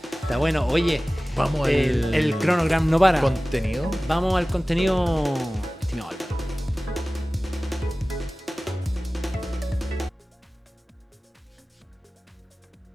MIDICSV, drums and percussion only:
0, 0, Header, 1, 2, 480
1, 0, Start_track
1, 0, Key_signature, 3, "minor"
1, 0, Tempo, 379747
1, 1598, Time_signature, 4, 2, 24, 8
1, 12760, End_track
2, 0, Start_track
2, 0, Title_t, "Drums"
2, 47, Note_on_c, 9, 38, 62
2, 157, Note_off_c, 9, 38, 0
2, 157, Note_on_c, 9, 38, 122
2, 157, Note_on_c, 9, 51, 90
2, 284, Note_off_c, 9, 38, 0
2, 284, Note_off_c, 9, 51, 0
2, 285, Note_on_c, 9, 36, 100
2, 399, Note_on_c, 9, 38, 53
2, 399, Note_on_c, 9, 51, 69
2, 412, Note_off_c, 9, 36, 0
2, 525, Note_off_c, 9, 38, 0
2, 525, Note_off_c, 9, 51, 0
2, 526, Note_on_c, 9, 38, 48
2, 639, Note_on_c, 9, 51, 90
2, 652, Note_off_c, 9, 38, 0
2, 765, Note_off_c, 9, 51, 0
2, 766, Note_on_c, 9, 36, 101
2, 878, Note_on_c, 9, 38, 56
2, 878, Note_on_c, 9, 51, 72
2, 892, Note_off_c, 9, 36, 0
2, 1005, Note_off_c, 9, 38, 0
2, 1005, Note_off_c, 9, 51, 0
2, 1119, Note_on_c, 9, 38, 127
2, 1119, Note_on_c, 9, 51, 94
2, 1246, Note_off_c, 9, 38, 0
2, 1246, Note_off_c, 9, 51, 0
2, 1248, Note_on_c, 9, 38, 57
2, 1359, Note_on_c, 9, 36, 101
2, 1360, Note_on_c, 9, 51, 80
2, 1374, Note_off_c, 9, 38, 0
2, 1485, Note_off_c, 9, 36, 0
2, 1486, Note_off_c, 9, 51, 0
2, 1487, Note_on_c, 9, 38, 41
2, 1600, Note_on_c, 9, 51, 63
2, 1613, Note_off_c, 9, 38, 0
2, 1726, Note_off_c, 9, 51, 0
2, 1726, Note_on_c, 9, 38, 53
2, 1839, Note_off_c, 9, 38, 0
2, 1839, Note_on_c, 9, 38, 60
2, 1839, Note_on_c, 9, 51, 74
2, 1966, Note_off_c, 9, 38, 0
2, 1966, Note_off_c, 9, 51, 0
2, 1967, Note_on_c, 9, 38, 55
2, 2080, Note_off_c, 9, 38, 0
2, 2080, Note_on_c, 9, 38, 119
2, 2080, Note_on_c, 9, 51, 92
2, 2206, Note_off_c, 9, 38, 0
2, 2206, Note_off_c, 9, 51, 0
2, 2207, Note_on_c, 9, 36, 93
2, 2319, Note_on_c, 9, 51, 71
2, 2333, Note_off_c, 9, 36, 0
2, 2445, Note_off_c, 9, 51, 0
2, 2446, Note_on_c, 9, 36, 101
2, 2559, Note_on_c, 9, 51, 90
2, 2573, Note_off_c, 9, 36, 0
2, 2686, Note_off_c, 9, 51, 0
2, 2688, Note_on_c, 9, 38, 38
2, 2800, Note_on_c, 9, 51, 68
2, 2814, Note_off_c, 9, 38, 0
2, 2926, Note_off_c, 9, 51, 0
2, 2927, Note_on_c, 9, 51, 47
2, 3040, Note_off_c, 9, 51, 0
2, 3040, Note_on_c, 9, 38, 111
2, 3040, Note_on_c, 9, 51, 84
2, 3166, Note_off_c, 9, 38, 0
2, 3166, Note_off_c, 9, 51, 0
2, 3166, Note_on_c, 9, 38, 108
2, 3166, Note_on_c, 9, 51, 81
2, 3280, Note_off_c, 9, 38, 0
2, 3280, Note_off_c, 9, 51, 0
2, 3280, Note_on_c, 9, 38, 105
2, 3280, Note_on_c, 9, 51, 82
2, 3406, Note_off_c, 9, 38, 0
2, 3406, Note_off_c, 9, 51, 0
2, 3407, Note_on_c, 9, 38, 108
2, 3407, Note_on_c, 9, 51, 84
2, 3519, Note_off_c, 9, 51, 0
2, 3519, Note_on_c, 9, 36, 109
2, 3519, Note_on_c, 9, 51, 91
2, 3534, Note_off_c, 9, 38, 0
2, 3646, Note_off_c, 9, 36, 0
2, 3646, Note_off_c, 9, 51, 0
2, 3647, Note_on_c, 9, 38, 45
2, 3759, Note_on_c, 9, 51, 75
2, 3773, Note_off_c, 9, 38, 0
2, 3885, Note_off_c, 9, 51, 0
2, 3887, Note_on_c, 9, 38, 60
2, 3999, Note_off_c, 9, 38, 0
2, 3999, Note_on_c, 9, 38, 122
2, 3999, Note_on_c, 9, 51, 90
2, 4125, Note_off_c, 9, 38, 0
2, 4125, Note_off_c, 9, 51, 0
2, 4127, Note_on_c, 9, 36, 97
2, 4241, Note_on_c, 9, 38, 54
2, 4241, Note_on_c, 9, 51, 67
2, 4253, Note_off_c, 9, 36, 0
2, 4368, Note_off_c, 9, 38, 0
2, 4368, Note_off_c, 9, 51, 0
2, 4368, Note_on_c, 9, 38, 49
2, 4481, Note_on_c, 9, 51, 88
2, 4494, Note_off_c, 9, 38, 0
2, 4607, Note_off_c, 9, 51, 0
2, 4607, Note_on_c, 9, 36, 100
2, 4721, Note_on_c, 9, 38, 54
2, 4721, Note_on_c, 9, 51, 72
2, 4733, Note_off_c, 9, 36, 0
2, 4848, Note_off_c, 9, 38, 0
2, 4848, Note_off_c, 9, 51, 0
2, 4961, Note_on_c, 9, 38, 125
2, 4961, Note_on_c, 9, 51, 93
2, 5087, Note_off_c, 9, 38, 0
2, 5087, Note_off_c, 9, 51, 0
2, 5087, Note_on_c, 9, 38, 58
2, 5199, Note_off_c, 9, 38, 0
2, 5199, Note_on_c, 9, 38, 51
2, 5199, Note_on_c, 9, 51, 69
2, 5326, Note_off_c, 9, 38, 0
2, 5326, Note_off_c, 9, 51, 0
2, 5439, Note_on_c, 9, 36, 115
2, 5440, Note_on_c, 9, 51, 90
2, 5565, Note_off_c, 9, 36, 0
2, 5566, Note_off_c, 9, 51, 0
2, 5567, Note_on_c, 9, 38, 42
2, 5679, Note_on_c, 9, 36, 106
2, 5680, Note_on_c, 9, 51, 85
2, 5693, Note_off_c, 9, 38, 0
2, 5805, Note_off_c, 9, 36, 0
2, 5806, Note_off_c, 9, 51, 0
2, 5920, Note_on_c, 9, 51, 62
2, 6046, Note_off_c, 9, 51, 0
2, 6047, Note_on_c, 9, 38, 51
2, 6160, Note_off_c, 9, 38, 0
2, 6160, Note_on_c, 9, 38, 101
2, 6160, Note_on_c, 9, 51, 83
2, 6286, Note_off_c, 9, 38, 0
2, 6286, Note_off_c, 9, 51, 0
2, 6286, Note_on_c, 9, 36, 92
2, 6399, Note_off_c, 9, 36, 0
2, 6399, Note_on_c, 9, 36, 105
2, 6400, Note_on_c, 9, 51, 78
2, 6525, Note_off_c, 9, 36, 0
2, 6527, Note_off_c, 9, 51, 0
2, 6528, Note_on_c, 9, 38, 41
2, 6640, Note_off_c, 9, 38, 0
2, 6640, Note_on_c, 9, 38, 106
2, 6640, Note_on_c, 9, 51, 82
2, 6766, Note_off_c, 9, 38, 0
2, 6766, Note_off_c, 9, 51, 0
2, 6768, Note_on_c, 9, 38, 97
2, 6768, Note_on_c, 9, 51, 72
2, 6824, Note_off_c, 9, 38, 0
2, 6824, Note_off_c, 9, 51, 0
2, 6824, Note_on_c, 9, 38, 94
2, 6824, Note_on_c, 9, 51, 72
2, 6880, Note_off_c, 9, 51, 0
2, 6880, Note_on_c, 9, 51, 84
2, 6950, Note_off_c, 9, 38, 0
2, 7006, Note_off_c, 9, 51, 0
2, 7006, Note_on_c, 9, 36, 88
2, 7121, Note_on_c, 9, 38, 52
2, 7121, Note_on_c, 9, 51, 60
2, 7133, Note_off_c, 9, 36, 0
2, 7247, Note_off_c, 9, 38, 0
2, 7247, Note_off_c, 9, 51, 0
2, 7359, Note_on_c, 9, 36, 116
2, 7359, Note_on_c, 9, 51, 93
2, 7485, Note_off_c, 9, 36, 0
2, 7486, Note_off_c, 9, 51, 0
2, 7487, Note_on_c, 9, 38, 45
2, 7600, Note_on_c, 9, 51, 72
2, 7613, Note_off_c, 9, 38, 0
2, 7726, Note_off_c, 9, 51, 0
2, 7726, Note_on_c, 9, 38, 61
2, 7838, Note_off_c, 9, 38, 0
2, 7838, Note_on_c, 9, 38, 116
2, 7838, Note_on_c, 9, 51, 94
2, 7965, Note_off_c, 9, 38, 0
2, 7965, Note_off_c, 9, 51, 0
2, 7965, Note_on_c, 9, 36, 98
2, 8079, Note_on_c, 9, 38, 56
2, 8079, Note_on_c, 9, 51, 67
2, 8092, Note_off_c, 9, 36, 0
2, 8205, Note_off_c, 9, 38, 0
2, 8205, Note_off_c, 9, 51, 0
2, 8206, Note_on_c, 9, 38, 50
2, 8320, Note_on_c, 9, 51, 91
2, 8333, Note_off_c, 9, 38, 0
2, 8446, Note_off_c, 9, 51, 0
2, 8446, Note_on_c, 9, 36, 102
2, 8560, Note_on_c, 9, 38, 58
2, 8560, Note_on_c, 9, 51, 71
2, 8572, Note_off_c, 9, 36, 0
2, 8686, Note_off_c, 9, 38, 0
2, 8686, Note_off_c, 9, 51, 0
2, 8800, Note_on_c, 9, 38, 121
2, 8800, Note_on_c, 9, 51, 91
2, 8926, Note_off_c, 9, 38, 0
2, 8926, Note_off_c, 9, 51, 0
2, 8927, Note_on_c, 9, 38, 58
2, 9039, Note_off_c, 9, 38, 0
2, 9039, Note_on_c, 9, 38, 51
2, 9039, Note_on_c, 9, 51, 69
2, 9165, Note_off_c, 9, 38, 0
2, 9165, Note_off_c, 9, 51, 0
2, 9278, Note_on_c, 9, 36, 111
2, 9278, Note_on_c, 9, 51, 89
2, 9404, Note_off_c, 9, 36, 0
2, 9404, Note_off_c, 9, 51, 0
2, 9404, Note_on_c, 9, 38, 41
2, 9518, Note_off_c, 9, 38, 0
2, 9518, Note_on_c, 9, 38, 59
2, 9518, Note_on_c, 9, 51, 72
2, 9644, Note_off_c, 9, 38, 0
2, 9644, Note_on_c, 9, 38, 55
2, 9645, Note_off_c, 9, 51, 0
2, 9756, Note_off_c, 9, 38, 0
2, 9756, Note_on_c, 9, 38, 122
2, 9756, Note_on_c, 9, 51, 93
2, 9882, Note_off_c, 9, 38, 0
2, 9882, Note_off_c, 9, 51, 0
2, 9885, Note_on_c, 9, 36, 92
2, 9998, Note_on_c, 9, 51, 68
2, 10011, Note_off_c, 9, 36, 0
2, 10124, Note_off_c, 9, 51, 0
2, 10125, Note_on_c, 9, 36, 101
2, 10239, Note_on_c, 9, 51, 91
2, 10252, Note_off_c, 9, 36, 0
2, 10365, Note_off_c, 9, 51, 0
2, 10366, Note_on_c, 9, 38, 37
2, 10478, Note_on_c, 9, 51, 69
2, 10493, Note_off_c, 9, 38, 0
2, 10604, Note_off_c, 9, 51, 0
2, 10604, Note_on_c, 9, 51, 48
2, 10718, Note_off_c, 9, 51, 0
2, 10718, Note_on_c, 9, 38, 114
2, 10718, Note_on_c, 9, 51, 85
2, 10844, Note_off_c, 9, 38, 0
2, 10844, Note_off_c, 9, 51, 0
2, 10845, Note_on_c, 9, 38, 102
2, 10845, Note_on_c, 9, 51, 80
2, 10958, Note_off_c, 9, 38, 0
2, 10958, Note_off_c, 9, 51, 0
2, 10958, Note_on_c, 9, 38, 124
2, 10958, Note_on_c, 9, 51, 69
2, 11084, Note_off_c, 9, 38, 0
2, 11084, Note_off_c, 9, 51, 0
2, 11197, Note_on_c, 9, 51, 94
2, 11198, Note_on_c, 9, 36, 111
2, 11323, Note_off_c, 9, 51, 0
2, 11324, Note_off_c, 9, 36, 0
2, 11326, Note_on_c, 9, 38, 43
2, 11438, Note_on_c, 9, 51, 73
2, 11452, Note_off_c, 9, 38, 0
2, 11564, Note_off_c, 9, 51, 0
2, 11564, Note_on_c, 9, 38, 62
2, 11676, Note_off_c, 9, 38, 0
2, 11676, Note_on_c, 9, 38, 124
2, 11676, Note_on_c, 9, 51, 89
2, 11803, Note_off_c, 9, 38, 0
2, 11803, Note_off_c, 9, 51, 0
2, 11805, Note_on_c, 9, 36, 97
2, 11917, Note_on_c, 9, 38, 54
2, 11917, Note_on_c, 9, 51, 71
2, 11931, Note_off_c, 9, 36, 0
2, 12043, Note_off_c, 9, 38, 0
2, 12043, Note_off_c, 9, 51, 0
2, 12045, Note_on_c, 9, 38, 49
2, 12157, Note_on_c, 9, 51, 93
2, 12172, Note_off_c, 9, 38, 0
2, 12284, Note_off_c, 9, 51, 0
2, 12285, Note_on_c, 9, 36, 103
2, 12400, Note_on_c, 9, 38, 58
2, 12400, Note_on_c, 9, 51, 72
2, 12412, Note_off_c, 9, 36, 0
2, 12526, Note_off_c, 9, 38, 0
2, 12526, Note_off_c, 9, 51, 0
2, 12639, Note_on_c, 9, 38, 127
2, 12639, Note_on_c, 9, 51, 92
2, 12760, Note_off_c, 9, 38, 0
2, 12760, Note_off_c, 9, 51, 0
2, 12760, End_track
0, 0, End_of_file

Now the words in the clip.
Está bueno. Oye, Vamos el, al el cronograma no para. contenido. Vamos al contenido, estimado Álvaro.